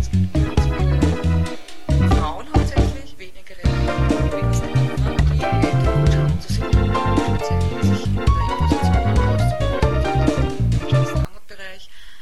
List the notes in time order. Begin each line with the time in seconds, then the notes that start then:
0.03 muted fingered electric bass stroke
0.13 F#2, ride
0.35 C#2 D#4 G#4, snare, ride
0.46 B3 D#4 E4 G#4
0.57 C#2 B3 D#4 E4 G#4 B4, kick, ride
0.79 C#2 F#4 C#5, ride
0.91 B3 D#4 E4 B4
1.01 E2, snare, ride
1.05 G#4
1.12 B3
1.24 E2, snare, ride
1.46 ride
1.68 ride
1.89 C#2 D#4 B4, snare, ride
2.00 F#2 B3 D#4 E4 F#4
2.11 G1 D4 F4 G4 B4 D5, kick, snare
2.54 G1 D4 F4 G4 B4 D5, kick, snare
2.76 G1 D4 F4 G4 B4 D5, kick, snare
3.64 C2 A#3 D4 D#4 F4, kick, crash
3.87 F4 C5 D5 F5, snare, ride
3.98 C2
4.09 D#4 A#4 C5 D#5, snare, ride
4.19 C2
4.31 D4 G4 A#4 D5, ride
4.42 A#1
4.53 ride
4.62 A#3 D4 D#4 G4, muted fingered electric bass stroke
4.75 C3, snare, ride
4.97 C2, ride
5.06 A#3 D4 D#4 G4
5.19 D2, kick, ride
5.39 C4 E4 F4 G4 G5, ride
5.43 G4 D5 E5
5.52 A1
5.62 F3 C4 E4 F4 G4 C5 D5 F5, snare, ride
5.73 C3
5.84 E4 A4 C5 E5, kick, snare, ride
5.95 D3
6.06 kick, snare, ride
6.28 F2, ride
6.39 muted fingered electric bass stroke
6.50 A1, ride
6.60 C4 E4 F4 A4
6.70 G1 A#3 C4 F4 A4, kick, ride
6.94 C5 G5 A5 C6, snare, ride
7.05 G1
7.17 A#4 F5 G5 A#5, snare, ride
7.27 G1
7.39 A4 D5 F5 A5, ride
7.50 F1
7.61 ride
7.71 A#3 C4 F4 A4, muted fingered electric bass stroke
7.82 G2, snare, ride
8.05 G1, ride
8.15 A#3 C4 F4 A4
8.27 G#1 C#6, kick, ride
8.40 A#5
8.47 B3 C#4 F#4 A#4 B5, ride
8.60 D#2 A#5
8.69 B3 C#4 F#4 A#4 G#5, snare, ride
8.82 F2 F#5
8.93 F5, kick, ride
9.05 G#2 G#4
9.16 B4, kick, snare, ride
9.28 D#5
9.38 B1 F5, ride
9.49 D#5, muted fingered electric bass stroke
9.60 G#1 C#5, snare, ride
9.70 B3 C#4 F#4 A#4 C5
9.82 C2 D4 D#4 F4 A4 A#4 D5, kick, ride
9.94 D#5
10.04 G4 G5, snare, ride
10.15 C2 D#5
10.27 D5, snare, ride
10.37 C2 C4 G4
10.48 muted fingered electric bass stroke, snare, ride
10.59 A#1
10.72 snare, ride
10.80 D4 D#4 F4 A4
10.92 C3 D5, snare, ride
11.15 C2 D#4, ride